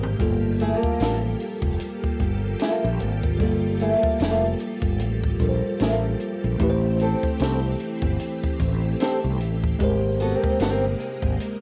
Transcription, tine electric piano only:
0.00 0.15 G#3 medium
0.00 0.16 G4 medium
0.00 0.17 A#4 medium
0.00 0.18 C5 medium
0.19 3.35 G3 medium
0.19 3.36 F4 medium
0.19 3.37 A4 medium
0.24 3.38 A#3 medium
3.38 5.35 G3 medium
3.38 5.36 F4 medium
3.38 5.37 A4 medium
3.43 5.37 A#3 medium
5.40 6.60 G3 medium
5.40 6.60 F4 medium
5.40 6.61 A4 soft
5.40 5.49 A#4 soft
5.49 6.64 C5 medium
6.59 9.75 A3 medium
6.59 9.76 E4 medium
6.59 9.77 G4 medium
6.63 6.69 B4 medium
6.70 9.81 C5 medium
9.79 11.61 G#3 medium
9.79 11.61 G4 medium
9.79 11.61 A#4 medium
9.84 11.61 C5 medium

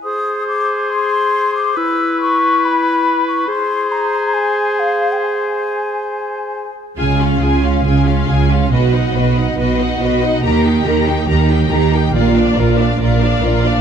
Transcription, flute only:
0.03 0.44 D#6 medium
0.47 0.91 D6 medium
0.90 1.54 C6 medium
1.55 1.79 D6 medium
1.77 2.20 E6 medium
2.21 2.66 C#6 medium
2.65 3.27 B5 medium
3.28 3.48 C#6 medium
3.49 3.93 C6 medium
3.92 4.35 A#5 medium
4.34 4.81 G#5 medium
4.79 5.14 F5 medium
5.12 5.20 G5 soft
5.21 6.73 G#5 medium

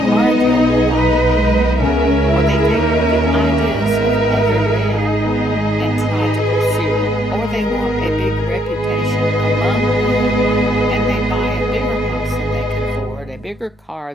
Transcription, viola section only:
0.05 0.25 G#3 soft
0.05 0.24 B3 soft
0.26 0.49 B3 soft
0.48 0.71 D#4 soft
0.71 0.94 G#4 soft
0.93 1.15 D#4 soft
1.15 1.37 B3 soft
1.37 1.59 G#3 soft
1.60 1.81 B3 soft
1.82 2.03 B3 soft
2.05 2.28 C#4 soft
2.29 2.51 E4 soft
2.52 2.75 G#4 soft
2.75 2.98 A#3 soft
2.75 3.00 C#4 soft
3.01 3.26 C#4 soft
3.26 3.52 D#4 soft
3.53 3.80 G4 soft
3.80 4.06 G#3 soft
3.80 4.07 B3 soft
4.08 4.36 B3 soft
4.38 4.66 D#4 soft
4.66 4.95 G#4 soft
4.95 5.24 D#4 soft
5.25 5.53 B3 soft
5.54 5.83 G#3 soft
5.83 6.11 B3 soft
6.12 6.39 D#4 soft
6.41 6.71 G#4 soft
6.72 7.03 D#4 soft
7.04 7.36 B3 soft
7.36 7.69 G#3 soft
7.70 8.05 B3 soft
8.04 8.40 D#4 soft
8.40 8.75 G#4 soft
8.75 12.91 B3 soft

